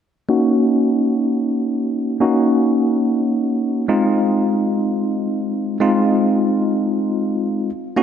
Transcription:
0, 0, Header, 1, 2, 480
1, 0, Start_track
1, 0, Tempo, 500000
1, 7704, End_track
2, 0, Start_track
2, 0, Title_t, "Tine electric piano"
2, 0, Program_c, 0, 4
2, 275, Note_on_c, 0, 58, 66
2, 279, Note_on_c, 0, 61, 61
2, 281, Note_on_c, 0, 63, 59
2, 284, Note_on_c, 0, 66, 75
2, 2083, Note_off_c, 0, 58, 0
2, 2085, Note_off_c, 0, 61, 0
2, 2086, Note_off_c, 0, 63, 0
2, 2088, Note_off_c, 0, 66, 0
2, 2115, Note_on_c, 0, 58, 66
2, 2118, Note_on_c, 0, 61, 60
2, 2121, Note_on_c, 0, 63, 65
2, 2125, Note_on_c, 0, 66, 76
2, 3699, Note_off_c, 0, 58, 0
2, 3700, Note_off_c, 0, 61, 0
2, 3702, Note_off_c, 0, 63, 0
2, 3704, Note_off_c, 0, 66, 0
2, 3728, Note_on_c, 0, 56, 69
2, 3732, Note_on_c, 0, 60, 65
2, 3735, Note_on_c, 0, 63, 64
2, 3738, Note_on_c, 0, 65, 74
2, 5538, Note_off_c, 0, 56, 0
2, 5539, Note_off_c, 0, 60, 0
2, 5541, Note_off_c, 0, 63, 0
2, 5542, Note_off_c, 0, 65, 0
2, 5572, Note_on_c, 0, 56, 69
2, 5575, Note_on_c, 0, 60, 63
2, 5579, Note_on_c, 0, 63, 62
2, 5583, Note_on_c, 0, 65, 79
2, 7381, Note_off_c, 0, 56, 0
2, 7382, Note_off_c, 0, 60, 0
2, 7385, Note_off_c, 0, 63, 0
2, 7387, Note_off_c, 0, 65, 0
2, 7646, Note_on_c, 0, 58, 69
2, 7649, Note_on_c, 0, 61, 64
2, 7653, Note_on_c, 0, 63, 59
2, 7656, Note_on_c, 0, 66, 77
2, 7704, Note_off_c, 0, 58, 0
2, 7704, Note_off_c, 0, 61, 0
2, 7704, Note_off_c, 0, 63, 0
2, 7704, Note_off_c, 0, 66, 0
2, 7704, End_track
0, 0, End_of_file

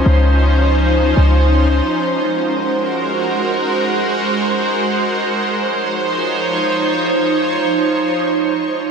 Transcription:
0, 0, Header, 1, 3, 480
1, 0, Start_track
1, 0, Key_signature, -5, "major"
1, 0, Tempo, 500000
1, 8546, End_track
2, 0, Start_track
2, 0, Title_t, "Ambient pad"
2, 0, Program_c, 0, 92
2, 0, Note_on_c, 0, 53, 81
2, 0, Note_on_c, 0, 61, 89
2, 0, Note_on_c, 0, 63, 72
2, 0, Note_on_c, 0, 72, 73
2, 1728, Note_off_c, 0, 53, 0
2, 1728, Note_off_c, 0, 61, 0
2, 1728, Note_off_c, 0, 63, 0
2, 1728, Note_off_c, 0, 72, 0
2, 1763, Note_on_c, 0, 56, 78
2, 1763, Note_on_c, 0, 66, 73
2, 1763, Note_on_c, 0, 70, 72
2, 1763, Note_on_c, 0, 72, 87
2, 5142, Note_off_c, 0, 56, 0
2, 5142, Note_off_c, 0, 66, 0
2, 5142, Note_off_c, 0, 70, 0
2, 5142, Note_off_c, 0, 72, 0
2, 5175, Note_on_c, 0, 63, 72
2, 5175, Note_on_c, 0, 72, 71
2, 5176, Note_on_c, 0, 53, 80
2, 5176, Note_on_c, 0, 73, 86
2, 8546, Note_off_c, 0, 53, 0
2, 8546, Note_off_c, 0, 63, 0
2, 8546, Note_off_c, 0, 72, 0
2, 8546, Note_off_c, 0, 73, 0
2, 8546, End_track
3, 0, Start_track
3, 0, Title_t, "808-style bass"
3, 0, Program_c, 1, 38
3, 57, Note_on_c, 1, 37, 108
3, 1085, Note_off_c, 1, 37, 0
3, 1123, Note_on_c, 1, 37, 101
3, 1738, Note_off_c, 1, 37, 0
3, 8546, End_track
0, 0, End_of_file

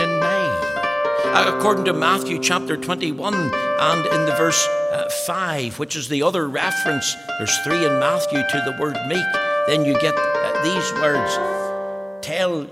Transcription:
0, 0, Header, 1, 2, 480
1, 0, Start_track
1, 0, Tempo, 840336
1, 711, Time_signature, 2, 2, 24, 8
1, 711, Tempo, 813008
1, 2631, Tempo, 848656
1, 4551, Tempo, 815217
1, 6471, Tempo, 841515
1, 7221, End_track
2, 0, Start_track
2, 0, Title_t, "Guzheng"
2, 0, Program_c, 0, 107
2, 0, Note_on_c, 0, 55, 42
2, 0, Note_on_c, 0, 67, 46
2, 0, Note_on_c, 0, 74, 69
2, 112, Note_off_c, 0, 67, 0
2, 123, Note_on_c, 0, 72, 64
2, 229, Note_off_c, 0, 55, 0
2, 352, Note_off_c, 0, 72, 0
2, 355, Note_on_c, 0, 72, 63
2, 435, Note_on_c, 0, 77, 49
2, 473, Note_off_c, 0, 74, 0
2, 475, Note_on_c, 0, 74, 63
2, 597, Note_on_c, 0, 70, 55
2, 674, Note_off_c, 0, 74, 0
2, 676, Note_on_c, 0, 74, 45
2, 706, Note_on_c, 0, 48, 43
2, 719, Note_off_c, 0, 72, 0
2, 722, Note_on_c, 0, 72, 54
2, 1410, Note_off_c, 0, 77, 0
2, 1764, Note_off_c, 0, 74, 0
2, 1848, Note_off_c, 0, 70, 0
2, 1891, Note_off_c, 0, 72, 0
2, 1939, Note_on_c, 0, 72, 67
2, 2059, Note_on_c, 0, 74, 66
2, 2152, Note_off_c, 0, 48, 0
2, 2287, Note_off_c, 0, 74, 0
2, 2290, Note_on_c, 0, 74, 70
2, 2401, Note_off_c, 0, 72, 0
2, 2404, Note_on_c, 0, 72, 65
2, 2515, Note_on_c, 0, 77, 69
2, 2629, Note_off_c, 0, 74, 0
2, 2631, Note_on_c, 0, 74, 58
2, 3463, Note_off_c, 0, 77, 0
2, 3534, Note_off_c, 0, 72, 0
2, 3675, Note_off_c, 0, 74, 0
2, 3835, Note_on_c, 0, 79, 72
2, 3965, Note_on_c, 0, 77, 69
2, 4206, Note_off_c, 0, 77, 0
2, 4208, Note_on_c, 0, 77, 65
2, 4316, Note_off_c, 0, 79, 0
2, 4318, Note_on_c, 0, 79, 66
2, 4445, Note_on_c, 0, 74, 68
2, 4820, Note_off_c, 0, 79, 0
2, 4822, Note_on_c, 0, 79, 71
2, 4923, Note_off_c, 0, 77, 0
2, 4925, Note_on_c, 0, 77, 72
2, 5170, Note_off_c, 0, 77, 0
2, 5172, Note_on_c, 0, 77, 73
2, 5286, Note_off_c, 0, 79, 0
2, 5289, Note_on_c, 0, 79, 78
2, 5401, Note_off_c, 0, 74, 0
2, 5403, Note_on_c, 0, 74, 76
2, 5758, Note_off_c, 0, 74, 0
2, 5761, Note_on_c, 0, 74, 73
2, 5891, Note_on_c, 0, 72, 66
2, 5995, Note_on_c, 0, 70, 62
2, 6111, Note_off_c, 0, 72, 0
2, 6114, Note_on_c, 0, 72, 62
2, 6154, Note_off_c, 0, 77, 0
2, 6203, Note_off_c, 0, 79, 0
2, 6237, Note_off_c, 0, 70, 0
2, 6239, Note_on_c, 0, 70, 61
2, 6354, Note_off_c, 0, 72, 0
2, 6356, Note_on_c, 0, 72, 57
2, 6463, Note_on_c, 0, 55, 38
2, 6469, Note_on_c, 0, 65, 50
2, 6600, Note_off_c, 0, 65, 0
2, 6600, Note_on_c, 0, 66, 50
2, 6674, Note_off_c, 0, 66, 0
2, 6674, Note_on_c, 0, 67, 50
2, 6835, Note_off_c, 0, 74, 0
2, 7221, Note_off_c, 0, 55, 0
2, 7221, Note_off_c, 0, 67, 0
2, 7221, Note_off_c, 0, 70, 0
2, 7221, Note_off_c, 0, 72, 0
2, 7221, End_track
0, 0, End_of_file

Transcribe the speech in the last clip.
and 9. Uh, according to Matthew chapter 21 and in the verse uh, 5, which is the other reference, there's three in Matthew to the word meek, then you get uh, these words Tell